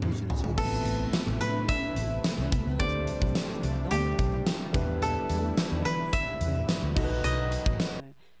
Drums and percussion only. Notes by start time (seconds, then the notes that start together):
0.02 mid tom
0.30 floor tom
0.44 floor tom
0.58 kick, crash
0.85 closed hi-hat
1.13 snare, closed hi-hat, tambourine
1.41 closed hi-hat
1.69 kick, closed hi-hat
1.96 closed hi-hat
2.24 snare, closed hi-hat, tambourine
2.52 kick, closed hi-hat
2.80 kick, closed hi-hat
3.07 closed hi-hat
3.22 kick
3.35 snare, closed hi-hat, tambourine
3.63 closed hi-hat
3.91 closed hi-hat
4.19 kick, closed hi-hat
4.46 snare, closed hi-hat, tambourine
4.74 kick, closed hi-hat
5.02 closed hi-hat
5.29 closed hi-hat
5.57 snare, closed hi-hat, tambourine
5.85 closed hi-hat
6.13 kick, closed hi-hat
6.41 closed hi-hat
6.69 snare, closed hi-hat, tambourine
6.96 kick, crash
7.24 closed hi-hat
7.52 closed hi-hat
7.66 kick
7.80 snare, closed hi-hat, tambourine